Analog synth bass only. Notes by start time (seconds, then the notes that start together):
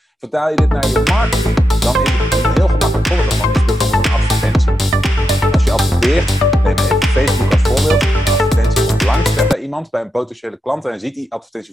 0.71 A1
0.83 A1
0.96 A1
1.21 A1
1.33 A1
1.45 A1
1.70 A1
1.82 A1
1.95 G1
2.20 A1
2.32 A1
2.45 A1
2.69 A1
2.81 A1
2.94 A1
3.19 A1
3.31 A1
3.44 A1
3.69 A1
3.80 A1
3.93 G1
4.18 A1
4.30 A1
4.43 A1
4.68 G1
4.80 G1
4.93 G1
5.17 G1
5.29 G1
5.42 G1
5.67 G1
5.79 G1
5.92 F1
6.17 G1
6.28 G1
6.41 G1
6.66 G1
6.78 G1
6.91 G1
7.16 G1
7.28 G1
7.40 G1
7.65 G1
7.77 G1
7.90 G1
8.15 G1
8.27 G1
8.40 G1
8.64 A1
8.76 A1
8.89 A1
9.14 A1
9.26 A1
9.39 A1